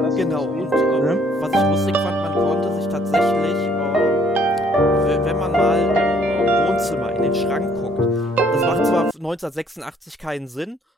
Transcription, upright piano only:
0, 0, Header, 1, 2, 480
1, 0, Start_track
1, 0, Key_signature, -2, "minor"
1, 0, Tempo, 805369
1, 920, Time_signature, 4, 2, 24, 8
1, 5428, End_track
2, 0, Start_track
2, 0, Title_t, "Upright piano"
2, 0, Program_c, 0, 0
2, 0, Control_c, 0, 64, 127
2, 0, Note_on_c, 0, 48, 59
2, 0, Note_on_c, 0, 58, 48
2, 0, Note_on_c, 0, 60, 47
2, 0, Note_on_c, 0, 63, 51
2, 0, Note_on_c, 0, 72, 64
2, 0, Note_on_c, 0, 75, 78
2, 171, Note_off_c, 0, 75, 0
2, 176, Note_off_c, 0, 72, 0
2, 421, Note_off_c, 0, 58, 0
2, 424, Note_off_c, 0, 60, 0
2, 425, Note_off_c, 0, 63, 0
2, 430, Note_on_c, 0, 72, 72
2, 439, Note_on_c, 0, 58, 41
2, 439, Note_on_c, 0, 60, 37
2, 443, Note_on_c, 0, 63, 44
2, 446, Note_on_c, 0, 67, 58
2, 896, Note_off_c, 0, 48, 0
2, 901, Note_off_c, 0, 67, 0
2, 907, Note_off_c, 0, 58, 0
2, 907, Note_off_c, 0, 60, 0
2, 909, Note_off_c, 0, 63, 0
2, 913, Note_on_c, 0, 79, 94
2, 919, Note_on_c, 0, 43, 62
2, 928, Control_c, 0, 64, 0
2, 932, Note_off_c, 0, 72, 0
2, 933, Note_on_c, 0, 74, 61
2, 1018, Control_c, 0, 64, 127
2, 1401, Note_on_c, 0, 55, 46
2, 1403, Note_on_c, 0, 58, 43
2, 1408, Note_on_c, 0, 65, 56
2, 1856, Note_off_c, 0, 79, 0
2, 1866, Note_off_c, 0, 74, 0
2, 1868, Note_off_c, 0, 55, 0
2, 1870, Note_off_c, 0, 58, 0
2, 1870, Note_on_c, 0, 77, 97
2, 1872, Note_off_c, 0, 65, 0
2, 1887, Note_on_c, 0, 55, 47
2, 1891, Note_on_c, 0, 58, 44
2, 1892, Note_on_c, 0, 65, 54
2, 1899, Note_on_c, 0, 74, 75
2, 2349, Note_off_c, 0, 74, 0
2, 2352, Note_off_c, 0, 55, 0
2, 2352, Note_on_c, 0, 75, 80
2, 2354, Note_off_c, 0, 58, 0
2, 2355, Note_off_c, 0, 65, 0
2, 2361, Note_on_c, 0, 55, 46
2, 2363, Note_on_c, 0, 58, 40
2, 2367, Note_on_c, 0, 65, 51
2, 2371, Note_on_c, 0, 70, 65
2, 2373, Note_off_c, 0, 77, 0
2, 2821, Note_off_c, 0, 43, 0
2, 2825, Note_off_c, 0, 70, 0
2, 2825, Note_on_c, 0, 74, 84
2, 2829, Note_off_c, 0, 55, 0
2, 2830, Note_off_c, 0, 58, 0
2, 2832, Note_off_c, 0, 65, 0
2, 2846, Note_on_c, 0, 38, 59
2, 2849, Note_on_c, 0, 70, 58
2, 2853, Note_off_c, 0, 75, 0
2, 3302, Note_off_c, 0, 70, 0
2, 3303, Note_on_c, 0, 77, 87
2, 3320, Note_off_c, 0, 74, 0
2, 3322, Note_on_c, 0, 55, 54
2, 3324, Note_on_c, 0, 58, 48
2, 3327, Note_on_c, 0, 65, 54
2, 3329, Note_on_c, 0, 74, 65
2, 3510, Note_off_c, 0, 74, 0
2, 3512, Note_on_c, 0, 75, 62
2, 3517, Note_off_c, 0, 77, 0
2, 3551, Note_on_c, 0, 77, 91
2, 3557, Note_off_c, 0, 75, 0
2, 3573, Note_on_c, 0, 74, 62
2, 3787, Note_off_c, 0, 55, 0
2, 3788, Note_off_c, 0, 58, 0
2, 3789, Note_off_c, 0, 65, 0
2, 3803, Note_on_c, 0, 55, 47
2, 3807, Note_on_c, 0, 58, 43
2, 3808, Note_on_c, 0, 65, 53
2, 4266, Note_off_c, 0, 55, 0
2, 4268, Note_off_c, 0, 58, 0
2, 4268, Note_off_c, 0, 65, 0
2, 4282, Note_on_c, 0, 55, 50
2, 4283, Note_on_c, 0, 58, 42
2, 4284, Note_on_c, 0, 65, 47
2, 4488, Note_off_c, 0, 77, 0
2, 4498, Note_off_c, 0, 74, 0
2, 4731, Note_off_c, 0, 38, 0
2, 4742, Note_off_c, 0, 55, 0
2, 4743, Note_off_c, 0, 58, 0
2, 4743, Note_off_c, 0, 65, 0
2, 4759, Note_on_c, 0, 46, 62
2, 4764, Control_c, 0, 64, 0
2, 4880, Control_c, 0, 64, 127
2, 5003, Note_on_c, 0, 72, 82
2, 5008, Note_on_c, 0, 69, 62
2, 5234, Note_on_c, 0, 57, 54
2, 5236, Note_on_c, 0, 58, 48
2, 5237, Note_on_c, 0, 62, 60
2, 5428, Note_off_c, 0, 46, 0
2, 5428, Note_off_c, 0, 57, 0
2, 5428, Note_off_c, 0, 58, 0
2, 5428, Note_off_c, 0, 62, 0
2, 5428, Note_off_c, 0, 69, 0
2, 5428, Note_off_c, 0, 72, 0
2, 5428, End_track
0, 0, End_of_file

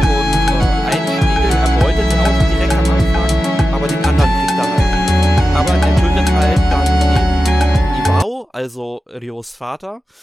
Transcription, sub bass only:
0, 0, Header, 1, 2, 480
1, 0, Start_track
1, 0, Key_signature, 3, "minor"
1, 0, Tempo, 594059
1, 1464, Time_signature, 4, 2, 24, 8
1, 6644, End_track
2, 0, Start_track
2, 0, Title_t, "Sub bass"
2, 0, Program_c, 0, 38
2, 0, Note_on_c, 0, 30, 87
2, 576, Note_off_c, 0, 30, 0
2, 1102, Note_on_c, 0, 35, 94
2, 2737, Note_off_c, 0, 35, 0
2, 3260, Note_on_c, 0, 38, 82
2, 3444, Note_off_c, 0, 38, 0
2, 3858, Note_on_c, 0, 26, 88
2, 4044, Note_off_c, 0, 26, 0
2, 4104, Note_on_c, 0, 40, 95
2, 4538, Note_off_c, 0, 40, 0
2, 4583, Note_on_c, 0, 38, 89
2, 5257, Note_off_c, 0, 38, 0
2, 5300, Note_on_c, 0, 38, 95
2, 6336, Note_off_c, 0, 38, 0
2, 6503, Note_on_c, 0, 42, 90
2, 6644, Note_off_c, 0, 42, 0
2, 6644, End_track
0, 0, End_of_file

